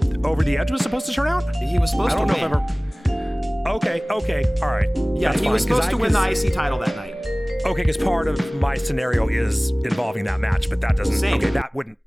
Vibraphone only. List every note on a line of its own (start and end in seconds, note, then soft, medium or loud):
0.42 1.51 D5 medium
1.55 1.90 F5 medium
1.93 2.65 G5 loud
3.08 3.85 F5 loud
3.84 5.31 C5 medium
6.13 6.51 A#4 medium
6.51 6.88 C5 medium
6.88 7.22 D5 loud
7.26 7.49 A#4 medium
7.50 7.63 C5 medium
7.65 11.39 A#4 medium